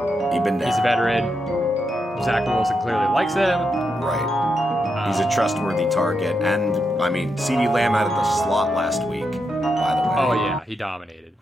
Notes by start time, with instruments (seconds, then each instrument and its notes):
Already playing: upright bass F2, grand piano G#3 G#4
0.07 trombone G#2, vibraphone C#5
0.19 upright bass F2, trombone C#3, grand piano C#4 C#5, vibraphone F5
0.33 upright bass F#2, grand piano G#3 G#4
0.61 grand piano C#3 C#4, trombone C#3, vibraphone F#5
0.90 trombone C#3, grand piano F3 F4, vibraphone F5
1.04 upright bass C#2, grand piano F#3 F#4
1.18 trombone A#2, vibraphone C#5
1.32 grand piano C#4 C#5
1.46 upright bass G1, trombone G#2, grand piano F3 F4, vibraphone C5
1.61 grand piano C#4 C#5
1.76 trombone A#2, vibraphone C#5
1.88 trombone A#2, grand piano F3 F4, vibraphone D#5
2.17 upright bass C2, trombone C#3, grand piano G#3 G#4, vibraphone F5
2.32 trombone C3, vibraphone D#5
2.46 trombone D#3, grand piano C4 C5, vibraphone F#5
2.59 upright bass F2, grand piano G#3 G#4
2.89 grand piano C3 C4, trombone F3, vibraphone G#5
3.16 trombone D#3, grand piano D#3 D#4, vibraphone G5
3.29 upright bass C2, grand piano F3 F4
3.45 trombone C3, vibraphone F5
3.59 grand piano C4 C5
3.72 upright bass A#1, trombone C3, grand piano D#3 D#4, vibraphone D#5
3.87 grand piano A#3 A#4
4.00 trombone F3, vibraphone A#5
4.15 grand piano C#3 C#4
4.28 trombone F3, vibraphone G#5
4.42 upright bass D#2, grand piano D#3 D#4
4.57 trombone C#3, vibraphone F5
4.70 upright bass A#1, grand piano A#3 A#4
4.84 upright bass G#1, trombone A#2, grand piano D#3 D#4, vibraphone D#5
5.13 trombone C3, grand piano C3 C4, vibraphone F5
5.41 trombone C3, grand piano D#3 D#4, vibraphone D#5
5.55 upright bass D#2, grand piano G3 G4
5.70 trombone G#2, vibraphone C5
5.84 grand piano C4 C5
5.97 upright bass G#1, trombone G2, grand piano D#3 D#4, vibraphone A#4
6.12 trombone A#2, grand piano C4 C5, vibraphone C#5
6.26 trombone G#2, vibraphone C5
6.39 grand piano D#3 D#4
6.67 upright bass D#2, grand piano G3 G4
6.95 upright bass D#2, grand piano C4 C5
7.10 upright bass C#2, grand piano G3 G4
7.37 trombone A#2, grand piano C#3 C#4 C#5, vibraphone D#5
7.52 trombone C#3, vibraphone F5
7.66 grand piano G#3 G#4 G#5
7.80 upright bass G#1, trombone F3, vibraphone G#5
7.94 grand piano F3 F4 F5, trombone F3, vibraphone A#5
8.07 grand piano C#3 C#4 C#5, trombone F3, vibraphone G#5
8.21 upright bass E1
8.37 trombone B2, grand piano G#3 G#4 G#5, vibraphone E5
8.65 grand piano D3 D4 D5
8.91 upright bass B1, grand piano G#3 G#4 G#5
9.21 grand piano B3 B4 B5
9.33 upright bass D#2
9.49 grand piano D#4 D#5 D#6
9.62 trombone C#3, grand piano D#3 D#4 D#5, vibraphone F5
9.77 trombone D#3, vibraphone F#5
9.90 grand piano A#3 A#4 A#5
10.04 upright bass A#1, trombone F#3, vibraphone A#5
10.18 grand piano F#3 F#4 F#5, trombone F#3, vibraphone C6
10.32 grand piano D#3 D#4 D#5, trombone F#3, vibraphone A#5
10.46 upright bass C#2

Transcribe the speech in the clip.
he's been there. He's a veteran. Zach Wilson clearly likes him. Right. Um, He's a um, trustworthy target, and I mean, CeeDee Lamb out of the slot last week by the way. Oh yeah, he dominated.